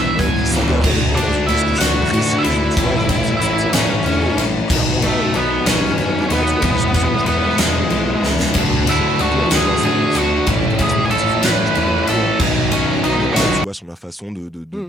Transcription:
Already playing: picked electric bass B1, distorted electric guitar E2 B2 E3, lead electric guitar E5
0.18 picked electric bass C#2, distorted electric guitar E2 B2 E3, lead electric guitar G#5, kick, closed hi-hat
0.52 distorted electric guitar E2 B2 E3, snare
0.68 floor tom
0.83 picked electric bass D2, distorted electric guitar D3 A3 D4 F#4, kick, crash
1.15 distorted electric guitar A3 D4 F#4, lead electric guitar D4 D5, ride
1.47 picked electric bass D2, distorted electric guitar D3 A3 D4 F#4, lead electric guitar E4 E5, ride
1.78 picked electric bass D2, distorted electric guitar A3 D4 F#4, lead electric guitar F#4 F#5, snare, ride
2.11 picked electric bass A2, distorted electric guitar D3 A3 D4 F#4, ride
2.38 distorted electric guitar F#4, lead electric guitar E5
2.43 picked electric bass D2, distorted electric guitar A3 D4, lead electric guitar E4, ride
2.75 picked electric bass A1, distorted electric guitar A2 E3 A3 C#4 E4, kick, ride
3.07 distorted electric guitar A3 C#4 E4, kick, ride
3.37 distorted electric guitar E3, lead electric guitar E4 E5
3.41 picked electric bass A1, distorted electric guitar A3 C#4 E4, ride
3.73 picked electric bass A1, distorted electric guitar A3 C#4 E4, lead electric guitar C#4 C#5, snare, ride
4.04 picked electric bass E2, distorted electric guitar E3 A3 C#4 E4, ride
4.36 picked electric bass A#1, distorted electric guitar A3 C#4 E4, ride
4.69 picked electric bass B1, distorted electric guitar B2 D#3 F#3 B3 D#4, kick, crash
5.00 distorted electric guitar F#3 B3 D#4, lead electric guitar A3, ride
5.06 lead electric guitar A4
5.33 picked electric bass B1, distorted electric guitar D#3 F#3 B3 D#4, lead electric guitar B3, ride
5.37 lead electric guitar B4
5.65 picked electric bass B1, distorted electric guitar F#3 B3 D#4, lead electric guitar C#4 C#5, snare, ride
5.97 picked electric bass F#2, distorted electric guitar D#3 F#3 B3 D#4, ride
6.29 picked electric bass D#2, distorted electric guitar F#3 B3 D#4, lead electric guitar B3 B4, ride
6.61 picked electric bass E1, distorted electric guitar E3 G#3 B3 E4, kick, ride
6.93 distorted electric guitar G#3 B3 E4, kick, ride
7.26 picked electric bass E1, distorted electric guitar E3 G#3 B3 E4, lead electric guitar B3 B4, ride
7.58 picked electric bass E1, distorted electric guitar G#3 B3 E4, lead electric guitar G#3 G#4, snare, ride
7.89 picked electric bass B1, distorted electric guitar E3 G#3 B3 E4, ride
8.22 picked electric bass C#2, distorted electric guitar G#3 B3 E4, snare
8.39 snare
8.54 picked electric bass D2, distorted electric guitar D3 A3 D4 F#4, kick, crash
8.58 overdriven electric guitar A4
8.86 distorted electric guitar A3 D4 F#4, lead electric guitar E4 E5, overdriven electric guitar A4, ride
9.19 picked electric bass D2, distorted electric guitar D3 A3 D4 F#4, lead electric guitar F#4 F#5, overdriven electric guitar A4, ride
9.50 picked electric bass D2, overdriven electric guitar D3 A4, distorted electric guitar A3 D4 F#4, snare, ride
9.55 lead electric guitar G#4 G#5
9.82 picked electric bass A2, distorted electric guitar D3 A3 D4 F#4, lead electric guitar G#4, overdriven electric guitar A4, ride
9.87 lead electric guitar G#5
10.15 picked electric bass D2, distorted electric guitar A3 D4 F#4, lead electric guitar F#4 F#5, ride
10.46 picked electric bass A1, distorted electric guitar A2 E3 A3 C#4 E4, kick, ride
10.78 distorted electric guitar A3 C#4 E4, lead electric guitar G#4 G#5, kick, ride
11.06 lead electric guitar G#5
11.11 picked electric bass A1, distorted electric guitar E3 A3 C#4 E4, lead electric guitar A4 A5, ride
11.43 picked electric bass A1, overdriven electric guitar A2 E3, distorted electric guitar A3 C#4 E4, lead electric guitar B4 B5, snare, ride
11.75 picked electric bass E2, distorted electric guitar E3 A3 C#4 E4, ride
12.07 picked electric bass A1, distorted electric guitar C#4 E4, lead electric guitar A4 A5, ride
12.11 distorted electric guitar A3
12.39 picked electric bass B1, distorted electric guitar B2 D#3 F#3 B3 D#4, kick, crash
12.71 distorted electric guitar F#3 B3 D#4, lead electric guitar C#4 C#5, ride
13.03 picked electric bass B1, distorted electric guitar D#3 F#3 B3 D#4, lead electric guitar D#4 D#5, ride
13.33 picked electric bass B1, overdriven electric guitar D#3, distorted electric guitar B3 D#4, lead electric guitar F#4 F#5, snare, ride
13.38 overdriven electric guitar B2, distorted electric guitar F#3

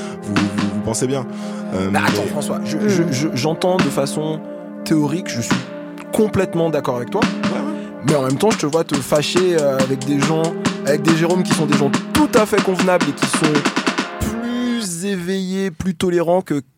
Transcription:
Already playing: synth drone F3 G#3 G4
0.37 snare
0.59 snare
1.23 synth drone D4
2.08 snare
3.80 snare
5.51 snare
7.23 snare
7.44 snare
8.08 synth drone F3 G#3 G4, kick, snare, closed hi-hat
8.30 closed hi-hat
8.51 kick, snare, closed hi-hat
8.73 closed hi-hat
8.94 kick, snare, closed hi-hat
9.16 closed hi-hat
9.37 kick, snare, closed hi-hat
9.58 closed hi-hat
9.80 kick, snare, closed hi-hat
10.01 closed hi-hat
10.23 kick, snare, closed hi-hat
10.44 closed hi-hat
10.66 kick, snare, closed hi-hat
10.87 closed hi-hat
11.09 kick, snare, closed hi-hat
11.30 closed hi-hat
11.51 synth drone F4, kick, snare, closed hi-hat
11.73 snare, closed hi-hat
11.94 kick, snare, closed hi-hat
12.16 snare, closed hi-hat
12.37 kick, snare, closed hi-hat
12.59 snare, closed hi-hat
12.80 kick, snare, closed hi-hat
13.01 snare, closed hi-hat
13.23 kick, snare, closed hi-hat
13.34 snare
13.44 snare, closed hi-hat
13.56 snare
13.66 kick, snare, closed hi-hat
13.77 snare
13.87 snare, closed hi-hat
13.99 snare

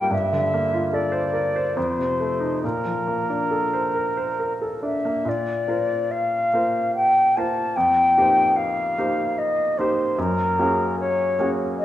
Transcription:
Already playing: grand piano G3 A#3 F4 A#4 D5 F5
0.11 grand piano G2, flute E5
0.33 grand piano D3
0.54 grand piano A#3
0.74 grand piano F4
0.93 grand piano A4, flute D5
1.12 grand piano C5
1.33 grand piano A#4
1.56 grand piano C5
1.76 grand piano F2, flute C5
1.98 grand piano C3
2.20 grand piano A3
2.40 grand piano D#4
2.63 grand piano A#2, flute A#4
2.85 grand piano F3
3.07 grand piano A#3
3.30 grand piano D4
3.51 grand piano A4
3.74 grand piano C5
3.95 grand piano A#4
4.17 grand piano C5
4.40 grand piano A#4
4.62 grand piano A4
4.83 grand piano D4, flute E5
5.05 grand piano A#3
5.25 grand piano A#2, flute D5
5.68 grand piano A#3 F4 A#4 C5
6.11 flute F5
6.53 grand piano A#3 F4 A#4 C5
6.95 flute G5
7.36 grand piano A#3 F4 A#4 C5, flute A5
7.76 grand piano F2, flute G5
8.18 grand piano A#3 D#4 G4 C5
8.56 flute F5
8.98 grand piano A#3 D#4 G4 C5
9.38 flute D#5
9.77 grand piano A#3 D#4 G4 C5, flute C5
10.18 grand piano F#2, flute A#4
10.59 grand piano A#3 C#4 F#4 G#4
10.99 flute C#5
11.39 grand piano A#3 C#4 F#4 G#4
11.78 flute D#5

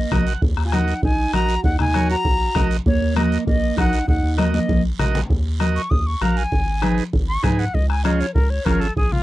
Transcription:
Already playing: clean electric guitar A#3, flute D#5
0.12 analog synth bass A#1, transistor combo organ F#4 A#4 D#5, bombo low, bombo rim, high conga, low conga, short guiro
0.27 transistor combo organ F#5, short guiro
0.42 analog synth bass D#2, bombo low, high conga, long guiro
0.57 analog synth bass D#2, bombo rim
0.65 clean electric guitar F4, flute G#5
0.72 clean electric guitar D#4, transistor combo organ F#4 A#4 D#5, flute F#5, bombo rim, high conga, short guiro
0.88 short guiro
1.02 analog synth bass A#1, clean electric guitar D#4, flute G#5, bombo low, high conga, long guiro
1.33 analog synth bass A#1, transistor combo organ F#4 A#4 D#5, clean electric guitar F#4, flute A#5, bombo rim, high conga, short guiro
1.49 short guiro
1.64 analog synth bass D#2, clean electric guitar D#4, flute F#5, bombo low, high conga, long guiro
1.79 analog synth bass D#2, clean electric guitar D#4, flute G#5, bombo rim, low conga
1.94 transistor combo organ F#4 A#4 C#5, bombo rim, high conga, short guiro
2.10 clean electric guitar F#4, flute A#5, short guiro
2.25 analog synth bass A#1, bombo low, high conga, long guiro
2.55 analog synth bass A#1, transistor combo organ F#4 A#4 D#5, bombo low, bombo rim, high conga, low conga, short guiro
2.71 short guiro
2.86 analog synth bass D#2, clean electric guitar A#3, flute C#5, bombo low, high conga, long guiro
3.01 analog synth bass D#2
3.16 clean electric guitar A#3, transistor combo organ F#4 A#4 D#5, flute D#5, bombo rim, high conga, short guiro
3.32 short guiro
3.47 analog synth bass A#1, clean electric guitar A#3, flute D#5, bombo low, high conga, long guiro
3.77 analog synth bass A#1, clean electric guitar D#4, transistor combo organ F#4 A#4 D#5, flute F#5, bombo low, bombo rim, high conga, short guiro
3.93 short guiro
4.08 analog synth bass D#2, clean electric guitar D#4, flute F#5, bombo low, high conga, long guiro
4.23 analog synth bass D#2
4.37 clean electric guitar A#3, transistor combo organ F#4 A#4 D#5, flute D#5, bombo rim, high conga, short guiro
4.54 clean electric guitar A#3, flute D#5, high conga, short guiro
4.69 analog synth bass A#1, bombo low, high conga, long guiro
4.99 analog synth bass A#1, transistor combo organ F#4 A#4 D#5, bombo rim, low conga, short guiro
5.15 low conga, short guiro
5.30 analog synth bass D#2, bombo low, high conga, long guiro
5.60 transistor combo organ F#4 A#4 D#5, bombo rim, high conga, short guiro
5.76 flute C#6, short guiro
5.90 analog synth bass D#2, flute D#6, bombo low, high conga, long guiro
6.07 flute C#6
6.21 analog synth bass A#1, transistor combo organ F#4 A#4 F5, flute A#5, bombo rim, high conga, short guiro
6.37 flute G#5, short guiro
6.52 analog synth bass G#1, bombo low, high conga, long guiro
6.82 transistor combo organ D#4 G#4 B4, bombo rim, high conga, short guiro
6.98 short guiro
7.13 analog synth bass G#1, bombo low, high conga, long guiro
7.28 flute C#6
7.43 analog synth bass G#2, transistor combo organ D#4 G#4 B4, flute G#5, bombo low, bombo rim, high conga, low conga, short guiro
7.59 flute F#5, short guiro
7.74 analog synth bass C#2, flute D#5, bombo low, high conga, long guiro
7.89 flute G#5, bombo rim
8.04 transistor combo organ C#4 F4 G#4, flute D#5, bombo rim, high conga, short guiro
8.20 flute C#5, short guiro
8.34 analog synth bass C#2, flute A#4, bombo low, high conga, long guiro
8.50 flute C#5
8.65 analog synth bass G#1, transistor combo organ C#4 F4 G#4, flute A#4, bombo low, bombo rim, high conga, short guiro
8.80 flute A4, short guiro
8.96 analog synth bass A#1, flute G#4, bombo low, high conga, long guiro
9.12 flute F4, low conga

